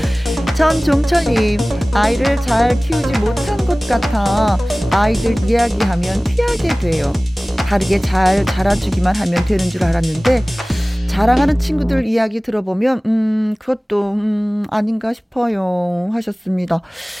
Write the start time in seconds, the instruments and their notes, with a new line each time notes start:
0.03 synth arpeggio sound C#4, kick, closed hi-hat, ride
0.15 closed hi-hat, ride
0.26 analog synth bass A#1, synth arpeggio sound A#3, open hi-hat, ride
0.37 analog synth bass A#1, synth arpeggio sound C#4, closed hi-hat, ride
0.48 kick, clap, closed hi-hat, ride
0.59 synth arpeggio sound A#3, closed hi-hat, ride
0.70 analog synth bass A#1, synth arpeggio sound C#4, mid tom, open hi-hat, ride
0.82 analog synth bass A#1, closed hi-hat, ride
0.92 synth arpeggio sound A#3, kick, closed hi-hat, ride
1.04 synth arpeggio sound C#4, closed hi-hat, ride
1.15 analog synth bass A#1, open hi-hat, ride
1.26 analog synth bass A#1, synth arpeggio sound A#3, closed hi-hat, mid tom, ride
1.37 synth arpeggio sound C#4, kick, clap, closed hi-hat, ride
1.48 closed hi-hat, mid tom, ride
1.59 analog synth bass A#2, synth arpeggio sound A#3, mid tom, open hi-hat, ride
1.70 analog synth bass A#1, synth arpeggio sound C#4, closed hi-hat, ride
1.81 kick, closed hi-hat, ride
1.93 synth arpeggio sound A#3, closed hi-hat, ride
2.03 analog synth bass A#1, synth arpeggio sound C#4, open hi-hat, ride
2.15 analog synth bass A#1, closed hi-hat, ride
2.26 synth arpeggio sound A#3, kick, clap, closed hi-hat, ride
2.37 synth arpeggio sound C#4, closed hi-hat, ride
2.48 analog synth bass A#1, mid tom, open hi-hat, ride
2.59 analog synth bass A#1, synth arpeggio sound A#3, closed hi-hat, ride
2.70 synth arpeggio sound C#4, kick, closed hi-hat, ride
2.82 closed hi-hat, ride
2.92 analog synth bass A#2, synth arpeggio sound A#3, open hi-hat, ride
3.04 analog synth bass A#1, synth arpeggio sound C4, closed hi-hat, mid tom, ride
3.14 kick, clap, closed hi-hat, ride
3.26 synth arpeggio sound A#3, closed hi-hat, mid tom, ride
3.37 analog synth bass A#1, synth arpeggio sound C#4, mid tom, open hi-hat, ride
3.48 analog synth bass A#1, closed hi-hat, ride
3.59 synth arpeggio sound B3, kick, closed hi-hat, ride
3.70 synth arpeggio sound D4, closed hi-hat, ride
3.81 analog synth bass B1, open hi-hat, ride
3.93 analog synth bass B1, synth arpeggio sound B3, closed hi-hat, ride
4.03 synth arpeggio sound D4, kick, clap, closed hi-hat, ride
4.15 closed hi-hat, ride
4.26 analog synth bass B1, synth arpeggio sound B3, mid tom, open hi-hat, ride
4.37 analog synth bass B1, synth arpeggio sound D4, closed hi-hat, ride
4.48 kick, closed hi-hat, ride
4.59 synth arpeggio sound B3, closed hi-hat, ride
4.70 analog synth bass B1, synth arpeggio sound D4, open hi-hat, ride
4.82 analog synth bass B1, closed hi-hat, mid tom, ride
4.92 synth arpeggio sound B3, kick, clap, closed hi-hat, ride
5.04 synth arpeggio sound D4, closed hi-hat, mid tom, ride
5.14 analog synth bass F#1, mid tom, open hi-hat, ride
5.26 analog synth bass B1, synth arpeggio sound B3, closed hi-hat, ride
5.37 kick, closed hi-hat, ride
5.48 closed hi-hat, ride
5.59 analog synth bass B1, open hi-hat, ride
5.70 analog synth bass B1, closed hi-hat, ride
5.81 kick, clap, closed hi-hat, ride
5.93 closed hi-hat, ride
6.03 analog synth bass B1, mid tom, open hi-hat, ride
6.15 analog synth bass B1, closed hi-hat, ride
6.26 kick, closed hi-hat, ride
6.37 closed hi-hat, ride
6.48 analog synth bass F#1, open hi-hat, ride
6.59 analog synth bass B1, closed hi-hat, mid tom, ride
6.70 kick, clap, closed hi-hat, ride
6.82 closed hi-hat, mid tom, ride
6.92 analog synth bass B1, mid tom, open hi-hat, ride
7.04 analog synth bass B1, closed hi-hat, ride
7.14 kick, closed hi-hat, ride
7.26 closed hi-hat, ride
7.37 analog synth bass B1, open hi-hat, ride
7.48 analog synth bass B1, closed hi-hat, ride
7.59 kick, clap, closed hi-hat, ride
7.71 closed hi-hat, ride
7.81 analog synth bass B1, mid tom, open hi-hat, ride
7.93 analog synth bass B1, closed hi-hat, ride
8.03 kick, closed hi-hat, ride
8.15 closed hi-hat, ride
8.26 analog synth bass B1, open hi-hat, ride
8.37 analog synth bass B1, closed hi-hat, mid tom, ride
8.48 kick, clap, closed hi-hat, ride
8.59 closed hi-hat, mid tom, ride
8.70 analog synth bass F#1, mid tom, open hi-hat, ride
8.82 analog synth bass B1, closed hi-hat, ride
8.92 kick, closed hi-hat, ride
9.04 closed hi-hat, ride
9.15 open hi-hat, ride
9.26 closed hi-hat, ride
9.37 kick, clap, closed hi-hat, mid tom, ride
9.48 closed hi-hat, ride
9.59 mid tom, open hi-hat, ride
9.71 closed hi-hat, ride
9.81 kick, closed hi-hat, ride
9.93 closed hi-hat, ride
10.03 open hi-hat, ride
10.15 closed hi-hat, mid tom, ride
10.26 kick, clap, closed hi-hat, ride
10.37 closed hi-hat, mid tom, ride
10.48 mid tom, open hi-hat, ride
10.59 clap, closed hi-hat, ride
10.70 analog synth bass A#1, kick, crash
11.37 snare
11.48 kick